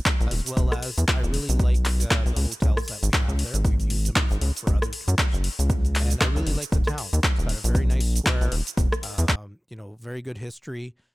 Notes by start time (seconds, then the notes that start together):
0.06 kick, clap, closed hi-hat, shaker
0.21 A#1, closed hi-hat, shaker
0.31 D#1, open hi-hat
0.46 closed hi-hat, shaker
0.57 E1, kick, closed hi-hat, shaker
0.72 cross-stick, shaker
0.82 open hi-hat
0.98 E2, closed hi-hat, shaker
1.08 kick, clap, closed hi-hat, shaker
1.23 E1, shaker
1.34 open hi-hat
1.49 B1, closed hi-hat, shaker
1.59 kick, closed hi-hat, shaker
1.74 closed hi-hat, shaker
1.85 clap, open hi-hat
2.00 closed hi-hat, shaker
2.11 kick, cross-stick, clap, closed hi-hat, shaker
2.26 B1, closed hi-hat, shaker
2.36 C#2, open hi-hat
2.51 closed hi-hat, shaker
2.62 C#2, kick, closed hi-hat, shaker
2.77 cross-stick, shaker
2.88 open hi-hat
3.03 G#1, closed hi-hat, shaker
3.13 kick, clap, closed hi-hat, shaker
3.28 C#2, shaker
3.39 open hi-hat
3.54 G#1, closed hi-hat, shaker
3.65 kick, closed hi-hat, shaker
3.80 closed hi-hat, shaker
3.90 open hi-hat
4.05 closed hi-hat, shaker
4.16 kick, clap, closed hi-hat, shaker
4.31 G#1, closed hi-hat, shaker
4.41 C#2, open hi-hat
4.57 closed hi-hat, shaker
4.67 F#1, kick, closed hi-hat, shaker
4.82 cross-stick, shaker
4.93 open hi-hat
5.08 F#2, closed hi-hat, shaker
5.18 kick, clap, closed hi-hat, shaker
5.33 F#1, shaker
5.44 open hi-hat
5.59 C#2, closed hi-hat, shaker
5.70 kick, closed hi-hat, shaker
5.85 closed hi-hat, shaker
5.95 clap, open hi-hat
6.10 closed hi-hat, shaker
6.21 kick, cross-stick, clap, closed hi-hat, shaker
6.36 C#2, closed hi-hat, shaker
6.47 F#1, open hi-hat
6.62 closed hi-hat, shaker
6.72 D#1, kick, closed hi-hat, shaker
6.87 cross-stick, shaker
6.98 open hi-hat
7.13 D#2, closed hi-hat, shaker
7.24 kick, clap, closed hi-hat, shaker
7.39 D#1, shaker
7.49 open hi-hat
7.64 A#1, closed hi-hat, shaker
7.75 kick, closed hi-hat, shaker
7.90 closed hi-hat, shaker
8.01 open hi-hat
8.16 closed hi-hat, shaker
8.26 kick, clap, closed hi-hat, shaker
8.41 A#1, closed hi-hat, shaker
8.52 D#1, open hi-hat
8.67 closed hi-hat, shaker
8.77 E1, kick, closed hi-hat, shaker
8.92 cross-stick, shaker
9.03 open hi-hat
9.18 E2, closed hi-hat, shaker
9.29 kick, clap, closed hi-hat, shaker